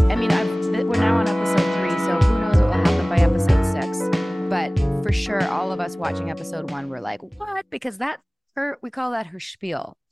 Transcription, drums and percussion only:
0.30 snare loud
0.30 closed hi-hat medium
0.30 tambourine medium
0.62 shaker medium
0.94 closed hi-hat medium
1.26 closed hi-hat medium
1.26 shaker medium
1.57 snare loud
1.57 closed hi-hat medium
1.57 tambourine medium
1.90 shaker medium
2.21 kick medium
2.21 closed hi-hat loud
2.53 kick loud
2.53 shaker medium
2.85 snare loud
2.85 closed hi-hat medium
2.85 tambourine medium
3.17 kick medium
3.17 closed hi-hat medium
3.17 shaker medium
3.49 kick loud
3.49 closed hi-hat medium
3.82 closed hi-hat medium
4.13 snare loud
4.13 closed hi-hat medium
4.77 kick medium
4.77 closed hi-hat medium
5.09 kick loud
5.41 snare loud
5.41 closed hi-hat medium
6.05 closed hi-hat medium
6.37 closed hi-hat medium
6.68 snare loud
6.68 closed hi-hat medium
7.32 kick medium
7.32 closed hi-hat medium

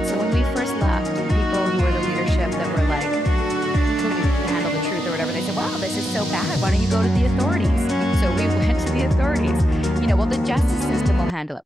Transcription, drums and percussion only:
0.07 shaker medium
0.20 shaker soft
0.32 kick loud
0.32 shaker soft
0.44 shaker soft
0.56 shaker medium
0.69 shaker soft
0.81 kick medium
0.81 shaker soft
0.93 shaker soft
1.05 shaker medium
1.17 shaker soft
1.30 kick medium
1.30 shaker soft
1.42 shaker soft
1.54 shaker medium
1.66 shaker soft
1.79 kick loud
1.79 shaker soft
1.91 shaker soft
2.03 shaker medium
2.15 shaker soft
2.27 kick loud
2.27 shaker soft
2.40 shaker soft
2.52 shaker medium
2.64 shaker soft
2.77 kick medium
2.77 shaker soft
2.89 shaker soft
3.01 shaker medium
3.13 shaker soft
3.25 kick medium
3.25 shaker soft
3.38 shaker soft
3.50 shaker medium
3.62 shaker soft
3.74 kick loud
3.74 shaker soft
3.87 shaker soft
3.99 shaker medium
4.11 shaker soft
4.23 kick loud
4.23 shaker soft
4.35 shaker soft
4.48 shaker medium
4.60 shaker soft
6.43 high tom medium
6.55 mid tom medium
6.67 kick medium
6.67 crash loud
6.67 shaker soft
6.79 shaker soft
6.91 shaker medium
7.03 shaker soft
7.15 kick loud
7.15 shaker soft
7.28 shaker soft
7.40 shaker medium
7.52 shaker soft
7.64 kick loud
7.64 shaker soft
7.77 shaker soft
7.89 shaker medium
8.01 shaker soft
8.13 kick loud
8.13 shaker soft
8.26 shaker soft
8.38 shaker medium
8.50 shaker soft
8.62 kick loud
8.62 shaker soft
8.74 shaker soft
8.87 shaker medium
8.99 shaker soft
9.11 kick loud
9.11 shaker soft
9.23 shaker soft
9.36 shaker medium
9.47 shaker soft
9.60 kick loud
9.60 shaker soft
9.72 shaker soft
9.84 shaker medium
9.96 shaker soft
10.08 kick loud
10.08 shaker soft
10.21 shaker soft
10.33 shaker medium
10.45 shaker soft
10.57 kick loud
10.57 shaker soft
10.69 shaker soft
10.81 shaker medium
10.94 shaker soft
11.06 kick loud
11.06 shaker soft
11.18 shaker soft

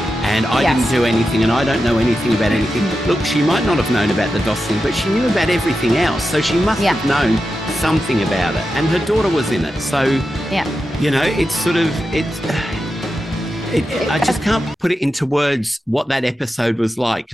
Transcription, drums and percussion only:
0.08 kick medium
0.08 crash medium
0.23 kick loud
0.23 crash loud
0.39 crash medium
0.53 snare loud
0.53 crash medium
0.68 kick medium
0.68 crash medium
0.83 kick loud
0.83 crash medium
0.98 crash medium
1.12 snare loud
1.12 crash medium
1.28 kick medium
1.28 crash medium
1.43 kick loud
1.43 crash medium
1.59 crash medium
1.73 snare loud
1.73 crash medium
1.87 kick medium
1.87 crash medium
2.02 kick loud
2.02 crash medium
2.16 crash medium
2.31 snare loud
2.31 crash medium
2.46 kick medium
2.46 crash medium
2.61 kick loud
2.61 crash medium
2.76 crash medium
2.90 snare loud
2.90 crash medium
3.05 kick medium
3.05 crash medium
3.20 kick loud
3.20 crash medium
3.35 crash medium
3.50 snare loud
3.50 crash medium
3.65 kick medium
3.65 crash medium
3.80 kick loud
3.80 crash loud
3.94 crash medium
4.09 snare loud
4.09 crash medium
4.25 snare medium
4.39 kick loud
4.39 crash loud
4.39 crash medium
4.54 crash medium
4.68 snare loud
4.68 crash medium
4.83 kick medium
4.83 crash medium
4.98 kick loud
4.98 crash medium
5.13 crash medium
5.28 snare loud
5.28 crash medium
5.43 kick medium
5.43 crash medium
5.58 kick loud
5.58 crash loud
5.74 crash medium
5.89 snare loud
5.89 crash medium
6.04 kick medium
6.04 crash medium
6.19 kick loud
6.19 crash medium
6.34 crash medium
6.49 snare loud
6.49 crash medium
6.63 kick loud
6.63 crash loud
6.78 crash medium
6.92 crash medium
7.07 snare loud
7.07 crash medium
7.22 kick medium
7.22 crash medium
7.37 kick loud
7.37 crash medium
7.53 crash medium
7.67 snare loud
7.67 crash medium
7.82 kick medium
7.82 crash medium
7.97 kick loud
7.97 crash medium
8.12 crash medium
8.26 snare loud
8.26 crash loud
8.41 kick medium
8.41 crash medium
8.56 kick loud
8.56 crash medium
8.71 crash medium
8.87 snare medium
9.02 snare loud
9.16 kick loud
9.16 crash loud
9.16 crash medium
9.31 crash medium
9.47 snare loud
9.47 crash medium
9.61 kick medium
9.61 crash medium
9.76 kick loud
9.76 crash medium
9.92 crash medium
10.05 snare loud
10.05 crash medium
10.20 kick medium
10.20 crash medium
10.35 kick loud
10.35 crash medium
10.50 crash medium
10.65 snare loud
10.65 crash medium
10.80 kick medium
10.80 crash medium
10.95 kick loud
10.95 crash medium
11.10 crash medium
11.24 snare loud
11.24 crash medium
11.39 kick loud
11.39 crash medium
11.54 crash medium
11.69 crash medium
11.84 snare loud
11.84 crash medium
11.98 kick medium
11.98 crash medium
12.13 kick loud
12.13 crash medium
12.28 crash medium
12.43 snare loud
12.43 crash medium
12.58 kick medium
12.58 crash medium
12.72 kick loud
12.72 crash medium
12.87 crash medium
13.02 snare loud
13.02 crash medium
13.17 kick medium
13.17 crash medium
13.32 kick loud
13.32 crash medium
13.47 crash medium
13.64 snare medium
13.77 floor tom medium
13.92 crash medium
14.07 crash medium
14.22 snare loud
14.22 crash medium
14.36 kick medium
14.36 crash medium
14.51 kick loud
14.51 crash medium
14.66 crash medium

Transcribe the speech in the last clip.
and I yes. didn't do anything and I don't know anything about anything. Look, she might not have known about the DOS thing, but she knew about everything else. So she must yeah. have known something about it. And her daughter was in it. So, yeah. you know, it's sort of, it's, it, it, I uh, just can't put it into words what that episode was like.